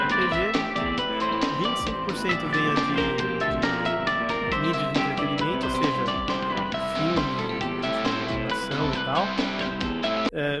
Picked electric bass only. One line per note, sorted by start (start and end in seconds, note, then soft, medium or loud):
0.00 0.26 G1 medium
0.32 0.41 A1 loud
0.55 0.63 A1 loud
0.77 0.94 E2 medium
1.09 1.27 A2 medium
1.31 1.40 A2 medium
1.54 1.72 A1 medium
1.87 2.09 A1 loud
2.09 2.18 G1 medium
2.31 2.67 A#1 loud
2.66 2.74 A#2 medium
2.88 3.05 A#1 medium
3.20 3.38 A#1 loud
3.42 3.60 D2 medium
3.64 3.91 F2 medium
3.97 4.15 G1 medium
4.20 4.29 A#2 medium
4.41 4.50 G1 medium
4.52 4.70 C2 loud
4.76 4.84 C2 loud
4.97 5.06 C2 medium
5.18 5.36 G2 medium
5.53 5.70 C3 medium
5.74 5.83 C3 medium
5.96 6.14 C2 medium
6.29 6.52 C2 loud
6.51 6.60 G2 medium
6.72 6.90 C2 medium
6.97 7.40 C2 medium
7.52 7.60 C2 medium
7.61 7.79 E2 medium
7.86 8.20 A2 medium
8.30 8.55 A2 medium
8.62 8.70 C2 medium
8.72 8.90 C3 medium
8.94 9.11 C2 medium
9.16 9.60 C2 medium
9.71 9.80 C2 medium
9.82 9.99 E2 medium
10.05 10.29 A2 medium